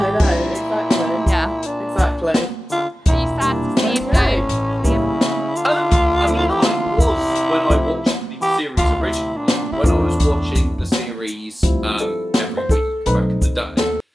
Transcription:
Already playing: upright bass A1, trombone E3, tenor saxophone G4
0.19 trombone A#2, upright piano F3 G3 C4 D4, tenor saxophone E4, kick, crash
0.55 shaker
0.90 snare, closed hi-hat
1.26 kick, shaker
1.63 trombone A#2, closed hi-hat
1.67 tenor saxophone D4
1.98 kick, shaker
2.34 snare, closed hi-hat
2.70 trombone D3, tenor saxophone F4, shaker
3.06 upright bass E1, trombone A#2, tenor saxophone E4, kick, closed hi-hat
3.41 trombone A#2, upright piano G3 A#3 D4 D#4, tenor saxophone D4, shaker
3.50 upright piano E4
3.77 trombone G2, tenor saxophone C4, snare, closed hi-hat
4.00 muted upright bass stroke
4.13 upright bass G1, trombone A2, tenor saxophone C#4, kick, shaker
4.49 upright bass A1, closed hi-hat
4.84 trombone C#3, upright piano G3 A#3 C#4 E4, tenor saxophone E4, kick, shaker
5.21 snare, closed hi-hat
5.55 trombone D3, tenor saxophone F4, shaker
5.91 upright bass D2, kick, closed hi-hat
6.27 upright piano F3 A3 C4 D4, shaker
6.36 upright piano E4
6.49 trombone E3, tenor saxophone G4
6.62 trombone D3, tenor saxophone F4, snare, closed hi-hat
6.86 muted upright bass stroke
6.98 upright bass E2, trombone C3, tenor saxophone E4, kick, shaker
7.35 closed hi-hat
7.69 upright piano F3 A3 C4 E4, kick, shaker
8.06 snare, closed hi-hat
8.41 trombone E3, tenor saxophone G4, shaker
8.76 upright bass D2, trombone D3, tenor saxophone F4, kick, closed hi-hat
8.98 trombone C3, tenor saxophone E4
9.13 closed hi-hat, shaker
9.36 trombone A#2, tenor saxophone D4
9.48 snare, closed hi-hat
9.71 trombone C3, tenor saxophone E4, muted upright bass stroke
9.83 upright bass E2, trombone A2, upright piano F3 A3 C4 F4, tenor saxophone D4, kick, shaker
10.20 kick, closed hi-hat
10.55 kick, closed hi-hat, shaker
10.78 upright bass F2
10.92 snare, closed hi-hat
11.28 shaker
11.63 upright bass D2, upright piano F3 G3 C4 E4, kick, closed hi-hat
11.98 upright piano A4, shaker
12.34 snare, closed hi-hat
12.57 upright piano C5
12.69 upright piano A4, kick, shaker
13.06 upright bass B1, upright piano A3 C4 D#4 B4, closed hi-hat
13.42 upright bass D#2, kick, shaker
13.77 upright piano A4, snare, closed hi-hat

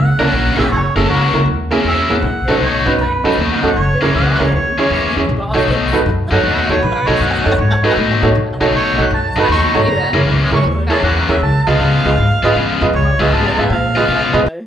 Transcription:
Already playing: upright bass C#2, harmonica F#5
0.19 upright bass C#2, overdriven electric guitar F#3 C#4 E4 A#4, upright piano A#3 C#4 E4 A#4
0.32 upright bass A#1, overdriven electric guitar F#3 C#4 E4 A#4
0.57 upright bass A#1, upright piano A#3 C#4 E4 G#4, harmonica E5
0.70 upright bass F#1, harmonica C#5
0.95 upright bass F#1, overdriven electric guitar F#3 C#4 E4 A#4, upright piano A#3 C#4 E4 G#4, harmonica A4
1.08 upright bass C#2, overdriven electric guitar F#3 C#4 E4 A#4, harmonica F#4
1.33 upright bass C#2, upright piano A#3 C#4 E4 A#4
1.46 upright bass D#2
1.71 overdriven electric guitar F#3 C#4 E4 A#4, upright piano A#3 C#4 E4 G#4
1.84 upright bass E2, overdriven electric guitar F#3 C#4 E4 A#4, harmonica E5
2.09 upright bass E2, upright piano A#3 C#4 E4 G#4, harmonica F#5
2.22 upright bass B1
2.48 upright bass B1, overdriven electric guitar B2 F#3 A3 D#4, upright piano C#4 D#4 F#4 A4
2.60 upright bass B1, overdriven electric guitar B2 F#3 A3 D#4, harmonica C#5
2.86 upright bass B1, upright piano C#4 D#4 F#4 B4, harmonica B4
2.99 upright bass F#2, harmonica B4
3.24 upright bass F#2, overdriven electric guitar B2 F#3 A3 D#4, upright piano C#4 D#4 F#4 A4
3.37 upright bass D#2, overdriven electric guitar B2 F#3 A3 D#4
3.62 upright bass D#2, upright piano C#4 D#4 F#4 A4, harmonica F#5
3.76 upright bass F#1, harmonica C#5
4.01 upright bass F#1, overdriven electric guitar F#2 E3 A#3 C#4, upright piano C#4 E4 G#4 A#4, harmonica C#5
4.14 upright bass C#2, overdriven electric guitar F#2 E3 A#3 C#4, harmonica F#5
4.39 upright bass C#2, upright piano C#4 E4 G#4 A#4, harmonica C#5
4.52 upright bass D#2, harmonica C#5
4.78 overdriven electric guitar F#2 E3 A#3 C#4, upright piano C#4 E4 G#4 C#5, harmonica C#5
4.90 upright bass E2, overdriven electric guitar F#2 E3 A#3 C#4
5.16 upright bass E2, upright piano C#4 E4 G#4 C#5
5.29 upright bass B1
5.54 upright bass B1, overdriven electric guitar B2 F#3 A3 D#4, upright piano D#4 F#4 A4 C#5
5.67 upright bass B1, overdriven electric guitar B2 F#3 A3 D#4
5.93 upright bass B1, upright piano D#4 F#4 A4 B4
6.06 upright bass F#2
6.31 upright bass F#2, overdriven electric guitar B2 F#3 A3 D#4, upright piano D#4 F#4 A4 C#5, harmonica F#5
6.43 upright bass D#2, overdriven electric guitar B2 F#3 A3 D#4
6.69 upright bass D#2, upright piano D#4 F#4 A4 C#5, harmonica C#5
6.82 upright bass B1, harmonica B4
7.07 upright bass B1, overdriven electric guitar B2 F#3 A3 D#4, upright piano D#4 F#4 A4 C#5, harmonica C#5
7.20 upright bass F#2, overdriven electric guitar B2 F#3 A3 D#4, harmonica F#5
7.45 upright bass F#2, upright piano D#4 F#4 A4 C#5
7.58 upright bass G#2, harmonica C#5
7.83 overdriven electric guitar B2 F#3 A3 D#4, upright piano D#4 F#4 A4 B4, harmonica F#4
7.96 upright bass A2, overdriven electric guitar B2 F#3 A3 D#4
8.22 upright bass A2, upright piano D#4 F#4 A4 C#5
8.35 upright bass B1
8.60 upright bass B1, overdriven electric guitar B2 F#3 A3 D#4, upright piano D#4 F#4 A4 C#5
8.73 upright bass B1, overdriven electric guitar B2 F#3 A3 D#4, harmonica C#5
8.98 upright bass B1, upright piano D#4 F#4 A4 C#5
9.02 harmonica F#5
9.10 upright bass F#2
9.14 harmonica A5
9.36 upright bass F#2, overdriven electric guitar B2 F#3 A3 D#4, upright piano D#4 F#4 A4 B4, harmonica B5
9.49 upright bass D#2, overdriven electric guitar B2 F#3 A3 D#4, harmonica C#6
9.74 upright bass G#1, upright piano D#4 F#4 A4 C#5, harmonica A#5
9.87 upright bass F#1
10.13 upright bass F#1, overdriven electric guitar F#2 E3 A#3 C#4, upright piano E4 G#4 A#4 C#5
10.25 upright bass C#2, overdriven electric guitar F#2 E3 A#3 C#4
10.51 upright bass C#2, upright piano E4 G#4 A#4 C#5
10.55 harmonica C#6
10.64 upright bass D#2
10.89 overdriven electric guitar F#2 E3 A#3 C#4, upright piano E4 G#4 A#4 C#5, harmonica A5
11.02 upright bass E2, overdriven electric guitar F#2 E3 A#3 C#4, harmonica F#5
11.29 upright bass D#2, upright piano E4 G#4 A#4 C#5, harmonica E5
11.41 upright bass C#2, harmonica A5
11.66 upright bass C#2, overdriven electric guitar C#3 G#3 B3 F4, upright piano F4 G#4 B4 D#5, harmonica F5
11.79 upright bass C#2, overdriven electric guitar C#3 G#3 B3 F4
12.05 upright bass C#2, upright piano F4 G#4 B4 D#5
12.18 upright bass G#2
12.43 upright bass G#2, overdriven electric guitar C#3 G#3 B3 F4, upright piano F4 G#4 B4 D#5
12.55 upright bass F2, overdriven electric guitar C#3 G#3 B3 F4
12.81 upright bass F2, upright piano F4 G#4 B4 D#5
12.93 upright bass C#2, harmonica C#5
13.19 upright bass C#2, overdriven electric guitar C#3 G#3 B3 F4, upright piano F4 G#4 B4 D#5, harmonica E5
13.32 upright bass G#2, overdriven electric guitar C#3 G#3 B3 F4, harmonica A5
13.58 upright bass G#2, upright piano F4 G#4 B4 F5, harmonica E5
13.70 upright bass A#2, harmonica F5
13.95 overdriven electric guitar C#3 G#3 B3 F4, upright piano F4 G#4 B4 D#5
14.08 upright bass B2, overdriven electric guitar C#3 G#3 B3 F4
14.33 upright bass B2, upright piano F4 G#4 B4 D#5

